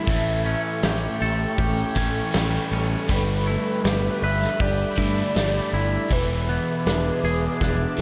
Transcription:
Already playing: clean electric guitar A3 E4 G4, overdriven electric guitar A3 E4 G4, soft synth lead E5
0.05 fingered electric bass A1, overdriven electric guitar A2 E3 A3, clean electric guitar A2, ambient pad A4 G5, kick, open hi-hat
0.10 ambient pad C#6
0.45 overdriven electric guitar E3, clean electric guitar C#4
0.83 fingered electric bass A1, overdriven electric guitar C#4, clean electric guitar G4, snare, open hi-hat
1.21 fingered electric bass A1, overdriven electric guitar G4, clean electric guitar A4
1.58 fingered electric bass A1, overdriven electric guitar C#4, clean electric guitar G4, kick, open hi-hat
1.95 fingered electric bass A1, overdriven electric guitar A2 E3 A3, clean electric guitar C#4, kick
2.32 fingered electric bass A1, overdriven electric guitar A2 E3 C#4, clean electric guitar G3, snare, open hi-hat
2.36 overdriven electric guitar A3
2.72 fingered electric bass A1, overdriven electric guitar G3, clean electric guitar C#4
3.08 fingered electric bass G1, overdriven electric guitar G2 D3 G3, clean electric guitar G3, soft synth lead B4, ambient pad E5 B5, kick, open hi-hat
3.47 overdriven electric guitar A3, clean electric guitar E4
3.84 fingered electric bass G1, clean electric guitar G4, overdriven electric guitar G4, snare, open hi-hat
4.22 fingered electric bass G1, clean electric guitar B4, overdriven electric guitar B4, soft synth lead E5
4.42 snare
4.60 fingered electric bass G1, clean electric guitar G4, overdriven electric guitar G4, soft synth lead D5, kick, open hi-hat
4.96 fingered electric bass G2, overdriven electric guitar G2 D3 G3, clean electric guitar E4, kick
5.00 overdriven electric guitar A3
5.33 fingered electric bass G1, overdriven electric guitar G2 D3 G3 G4, clean electric guitar A3, snare, open hi-hat
5.73 fingered electric bass G1, clean electric guitar E4, overdriven electric guitar E4
6.08 fingered electric bass E1, overdriven electric guitar E2 B2 E3, clean electric guitar E3, soft synth lead B4, kick, open hi-hat
6.13 ambient pad G#4 D6
6.49 overdriven electric guitar E3, clean electric guitar B3
6.86 fingered electric bass E1, overdriven electric guitar D4, clean electric guitar D4, snare, open hi-hat
7.23 fingered electric bass E1, overdriven electric guitar G#4, clean electric guitar G#4
7.61 fingered electric bass E1, overdriven electric guitar D4, clean electric guitar D4, kick, snare
7.97 overdriven electric guitar E3

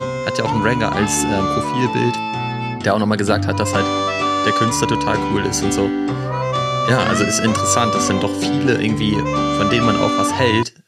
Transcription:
Already playing: fingered electric bass C2
0.00 steel-string acoustic guitar C3, harmonica C5
0.45 fingered electric bass D2, steel-string acoustic guitar D3, harmonica B4
0.92 steel-string acoustic guitar D3 A3 D4 F#4, harmonica A4
1.16 steel-string acoustic guitar D4 F#4
1.39 steel-string acoustic guitar D3 A3 D4 F#4, harmonica D5
1.63 harmonica B4
1.86 fingered electric bass A1, steel-string acoustic guitar A2, harmonica A4
2.33 fingered electric bass B1, steel-string acoustic guitar B2
2.80 fingered electric bass A1, steel-string acoustic guitar A2
3.27 fingered electric bass G1, steel-string acoustic guitar G2
3.52 harmonica B4
3.64 harmonica C5
3.73 steel-string acoustic guitar G3 B3 D4 G4, pedal steel guitar G4 B4 D5, harmonica D5
3.96 steel-string acoustic guitar D4 G4
4.09 harmonica E5
4.19 steel-string acoustic guitar G3 B3 D4 G4, harmonica D5
4.44 steel-string acoustic guitar D4 G4
4.68 fingered electric bass D2, steel-string acoustic guitar D3, harmonica B4
5.14 steel-string acoustic guitar G3 B3 D4 G4
5.61 steel-string acoustic guitar G3 B3 D4 G4
6.08 fingered electric bass C2, steel-string acoustic guitar C3, pedal steel guitar G4 C5 D5
6.31 harmonica B4
6.36 pedal steel guitar E5
6.42 harmonica C5
6.53 steel-string acoustic guitar B2, harmonica D5
6.88 harmonica C5
7.00 steel-string acoustic guitar A2, harmonica E5
7.47 fingered electric bass G1, steel-string acoustic guitar G2, pedal steel guitar G4 B4 D5, harmonica D5
7.95 steel-string acoustic guitar G3 B3 D4 G4
8.11 harmonica C5
8.18 steel-string acoustic guitar D4 G4
8.41 steel-string acoustic guitar G3 B3 D4 G4
8.65 steel-string acoustic guitar D4 G4
8.88 fingered electric bass D2, steel-string acoustic guitar D3
9.13 harmonica B4
9.24 harmonica C5
9.35 steel-string acoustic guitar G3 B3 D4 G4, harmonica D5
9.70 harmonica E5
9.81 steel-string acoustic guitar G3 B3 D4 G4, harmonica D5
10.28 fingered electric bass G1, steel-string acoustic guitar G2, harmonica B4

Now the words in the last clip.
hat ja auch ein Ranger als äh, Profilbild, der auch nochmal gesagt hat, dass halt der Künstler total cool ist und so. Ja, also ist interessant, dass dann doch viele irgendwie, von denen man auch was hält,